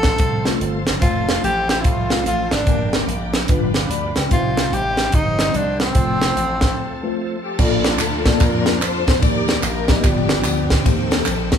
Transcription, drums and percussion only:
0.03 kick medium
0.03 snare loud
0.03 closed hi-hat medium
0.18 kick loud
0.18 closed hi-hat loud
0.45 snare medium
0.45 closed hi-hat medium
0.61 closed hi-hat medium
0.87 snare loud
0.87 closed hi-hat medium
1.02 kick loud
1.02 closed hi-hat loud
1.29 snare loud
1.29 closed hi-hat medium
1.44 closed hi-hat medium
1.69 snare loud
1.69 closed hi-hat medium
1.84 kick loud
1.84 closed hi-hat medium
2.10 snare loud
2.10 closed hi-hat medium
2.26 closed hi-hat medium
2.51 snare medium
2.51 closed hi-hat medium
2.67 kick loud
2.67 closed hi-hat medium
2.93 snare loud
2.93 closed hi-hat medium
3.09 closed hi-hat medium
3.34 snare loud
3.34 closed hi-hat medium
3.48 kick loud
3.48 closed hi-hat medium
3.74 snare medium
3.74 closed hi-hat medium
3.91 closed hi-hat medium
4.16 snare medium
4.16 closed hi-hat medium
4.31 kick loud
4.31 closed hi-hat medium
4.57 snare loud
4.57 closed hi-hat medium
4.73 closed hi-hat medium
4.97 snare medium
4.97 closed hi-hat medium
5.12 kick loud
5.12 closed hi-hat loud
5.39 snare loud
5.39 closed hi-hat medium
5.54 closed hi-hat medium
5.80 snare loud
5.80 closed hi-hat medium
5.95 kick loud
5.95 closed hi-hat loud
6.21 snare loud
6.21 closed hi-hat medium
6.37 closed hi-hat medium
6.61 kick medium
6.61 snare loud
6.61 closed hi-hat medium
7.59 kick loud
7.59 crash loud
7.59 tambourine medium
7.84 snare loud
7.84 ride medium
7.84 tambourine medium
7.99 clap loud
7.99 ride medium
7.99 tambourine loud
8.26 kick medium
8.26 snare loud
8.26 ride medium
8.26 tambourine medium
8.40 kick loud
8.40 clap medium
8.40 ride medium
8.40 tambourine medium
8.66 snare loud
8.66 ride medium
8.66 tambourine medium
8.82 clap loud
8.82 ride medium
8.82 tambourine loud
9.07 kick loud
9.07 snare loud
9.07 ride medium
9.07 tambourine medium
9.23 kick loud
9.23 ride medium
9.23 tambourine medium
9.48 snare loud
9.48 ride medium
9.48 tambourine medium
9.63 clap loud
9.63 ride medium
9.63 tambourine loud
9.88 kick medium
9.88 snare loud
9.88 ride medium
9.88 tambourine medium
10.04 kick loud
10.04 clap medium
10.04 ride medium
10.04 tambourine medium
10.29 snare loud
10.29 ride medium
10.29 tambourine medium
10.44 clap medium
10.44 ride medium
10.44 tambourine loud
10.70 kick medium
10.70 snare loud
10.70 ride medium
10.70 tambourine medium
10.86 kick loud
10.86 ride medium
10.86 tambourine medium
11.11 snare loud
11.11 ride medium
11.11 tambourine medium
11.26 clap loud
11.26 ride medium
11.26 tambourine loud
11.52 kick loud
11.52 snare loud
11.52 ride medium
11.52 tambourine medium

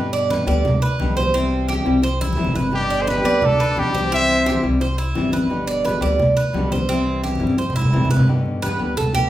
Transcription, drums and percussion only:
0.13 high conga soft
0.31 high conga loud
0.65 high conga soft
0.65 low conga loud
0.83 high conga soft
1.00 high conga loud
1.17 high conga medium
1.34 high conga soft
1.52 high conga soft
1.69 high conga medium
1.87 high conga soft
2.04 high conga soft
2.21 high conga medium
2.33 high conga medium
2.44 low conga medium
2.55 low conga medium
2.73 high conga soft
2.90 high conga soft
3.08 high conga loud
3.42 high conga soft
3.42 low conga loud
3.60 high conga soft
3.77 high conga medium
3.95 high conga medium
4.12 high conga soft
4.29 high conga soft
4.46 high conga loud
4.64 high conga soft
4.81 high conga soft
4.98 high conga soft
5.15 high conga medium
5.32 high conga medium
5.50 high conga soft
5.67 high conga soft
5.85 high conga medium
6.19 high conga soft
6.19 low conga loud
6.37 high conga soft
6.54 high conga medium
6.72 high conga loud
6.89 high conga soft
7.06 high conga soft
7.24 high conga medium
7.35 high conga medium
7.47 high conga medium
7.70 low conga medium
7.82 low conga loud
7.94 low conga loud
8.05 low conga medium
8.17 low conga loud
8.29 high conga soft
8.46 high conga soft
8.63 high conga medium
8.98 high conga soft
8.98 low conga medium
9.15 high conga soft
9.15 low conga medium

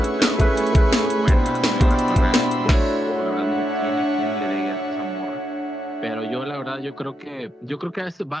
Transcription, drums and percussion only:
0.04 closed hi-hat medium
0.22 snare loud
0.22 closed hi-hat medium
0.40 kick medium
0.40 closed hi-hat medium
0.57 closed hi-hat medium
0.67 closed hi-hat soft
0.75 kick medium
0.75 closed hi-hat medium
0.93 snare loud
0.93 closed hi-hat medium
1.10 closed hi-hat medium
1.28 kick loud
1.28 closed hi-hat medium
1.46 closed hi-hat medium
1.55 closed hi-hat soft
1.64 snare loud
1.64 closed hi-hat medium
1.81 kick medium
1.81 closed hi-hat medium
1.91 closed hi-hat soft
1.99 closed hi-hat medium
2.08 closed hi-hat soft
2.16 kick medium
2.16 closed hi-hat medium
2.34 snare loud
2.34 closed hi-hat medium
2.43 closed hi-hat soft
2.51 closed hi-hat medium
2.69 kick medium
2.69 snare loud
2.69 crash medium

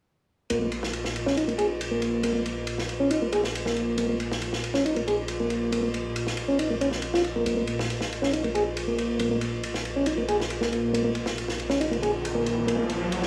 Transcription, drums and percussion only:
0.50 ride medium
0.72 ride medium
0.83 snare soft
0.93 ride medium
1.04 snare soft
1.16 ride medium
1.27 snare soft
1.37 ride medium
1.49 ride soft
1.59 ride medium
1.81 ride medium
2.02 ride medium
2.23 ride medium
2.46 ride medium
2.67 ride medium
2.78 snare soft
2.89 ride medium
3.11 ride medium
3.33 ride medium
3.44 snare soft
3.55 ride medium
3.66 snare soft
3.77 ride medium
3.98 ride medium
4.20 ride medium
4.32 snare soft
4.42 ride medium
4.53 snare soft
4.64 ride medium
4.74 snare soft
4.86 ride medium
4.96 ride soft
5.08 ride medium
5.28 ride medium
5.50 ride medium
5.72 ride medium
5.94 ride medium
6.16 ride medium
6.27 snare soft
6.37 ride medium
6.59 ride medium
6.81 ride medium
6.91 snare soft
7.02 ride medium
7.14 snare soft
7.24 ride medium
7.46 ride medium
7.67 ride medium
7.79 snare medium
7.90 ride medium
8.01 snare soft
8.13 ride medium
8.23 snare soft
8.33 ride medium
8.44 ride soft
8.55 ride medium
8.77 ride medium
8.98 ride medium
9.19 ride medium
9.41 ride medium
9.63 ride medium
9.74 snare soft
9.85 ride medium
10.06 ride medium
10.28 ride medium
10.40 snare soft
10.50 ride medium
10.62 snare soft
10.73 ride medium
10.94 ride medium
11.15 ride medium
11.26 snare soft
11.38 ride medium
11.48 snare soft
11.60 ride medium
11.70 snare soft
11.81 ride medium
11.93 ride soft
12.03 ride medium
12.25 ride medium
12.46 ride medium
12.68 ride medium
12.90 ride medium
13.12 ride medium
13.22 snare soft

